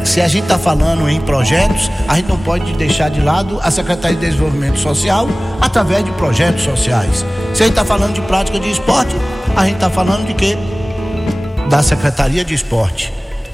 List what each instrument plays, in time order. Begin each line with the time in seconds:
Already playing: fm bass F#2, tine electric piano A3 E4 G#4, clean electric guitar E5
0.20 closed hi-hat
0.37 tine electric piano A3 E4 G#4
0.50 clean electric guitar E3 A3 C#4 G#4, snare, closed hi-hat
0.80 fm bass F#2, kick, closed hi-hat
0.96 tine electric piano A3 E4 G#4
1.10 closed hi-hat
1.39 tine electric piano G#3 A3 E4, clean electric guitar A5, snare, closed hi-hat
1.56 fm bass E2
1.69 fm bass F#2, clean electric guitar E3 A3 C#4 G#4, snare, closed hi-hat
1.99 tine electric piano G#3 A3 E4, kick, closed hi-hat
2.29 fm bass F#2, kick, closed hi-hat
2.59 tine electric piano A3 E4 G#4, clean electric guitar F#5, closed hi-hat
2.89 clean electric guitar E3 A3 C#4 G#4 E5, snare, closed hi-hat
3.05 tine electric piano A3 E4 G#4
3.19 fm bass F#2, clean electric guitar F#5, kick, closed hi-hat
3.49 closed hi-hat
3.65 tine electric piano A3 E4 G#4
3.79 snare, closed hi-hat
4.08 fm bass F#2, clean electric guitar E3 A3 C#4 G#4, tine electric piano A3 E4 G#4, snare, closed hi-hat
4.24 fm bass C#2
4.39 kick, closed hi-hat
4.68 fm bass F#2, tine electric piano A3 E4 G#4, kick, crash
4.99 tenor saxophone F#3, closed hi-hat
5.14 tine electric piano A3 E4 A4
5.28 clean electric guitar E3 A3 C#4 G#4, snare, closed hi-hat
5.58 fm bass F#2, tenor saxophone F#3, kick, closed hi-hat
5.74 tine electric piano A3 E4 F#4
5.88 closed hi-hat
6.18 tine electric piano A3 E4 G#4, closed hi-hat
6.35 fm bass E2
6.48 fm bass F#2, clean electric guitar E3 A3 C#4 G#4, tenor saxophone A3, snare, closed hi-hat
6.78 tine electric piano A3 E4 G#4, kick, closed hi-hat
7.08 fm bass F#2, tenor saxophone B3, kick, closed hi-hat
7.38 tine electric piano A3 E4 A4, closed hi-hat
7.67 clean electric guitar E3 A3 C#4 G#4, snare, closed hi-hat
7.84 tine electric piano A3 E4 F#4
7.97 fm bass F#2, tenor saxophone A3, kick, closed hi-hat
8.28 closed hi-hat
8.43 tine electric piano A3 E4 G#4
8.57 tenor saxophone C4, closed hi-hat
8.87 fm bass F#2, clean electric guitar E3 A3 C#4 G#4, tine electric piano A3 E4 F#4, tenor saxophone C#4, snare, closed hi-hat
9.04 fm bass C#2
9.17 tenor saxophone B3, kick, closed hi-hat
9.47 fm bass F#2, tine electric piano A3 E4 G#4, tenor saxophone A3, kick, closed hi-hat
9.78 tenor saxophone A3, closed hi-hat
9.93 tine electric piano A3 E4 G#4
10.07 clean electric guitar E3 A3 C#4 G#4, tenor saxophone A3, snare, closed hi-hat
10.37 fm bass F#2, kick, closed hi-hat
10.53 tine electric piano A3 E4 G#4
10.67 tenor saxophone A3, closed hi-hat
10.97 tine electric piano A3 E4 G#4, closed hi-hat
11.13 fm bass E2
11.27 fm bass F#2, clean electric guitar E3 A3 C#4 G#4, snare, closed hi-hat
11.57 tine electric piano A3 E4 B4, clean electric guitar G#4 B4, kick, closed hi-hat
11.87 fm bass F#2, clean electric guitar F#4 A4, kick, closed hi-hat